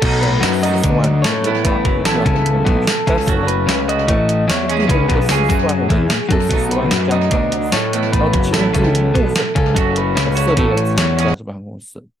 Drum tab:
CC |x-------|--------|--------|--------|
HH |xxxxxxxx|xxxxxxxx|xxxxxxxx|xxxxxxxx|
TB |--x---x-|--x---x-|--x---x-|--x---x-|
SD |--o---o-|--o---o-|--o---o-|--o---o-|
BD |o---o---|oo-o-o-o|o---o---|oo-o-o-o|

CC |--------|--------|--------|
HH |xxxxxxxx|xxxxxxxx|xxxxxxxx|
TB |--x---x-|--x---x-|--x---x-|
SD |--o---o-|--o---o-|--o---o-|
BD |o---o---|oo-o-o-o|o---o---|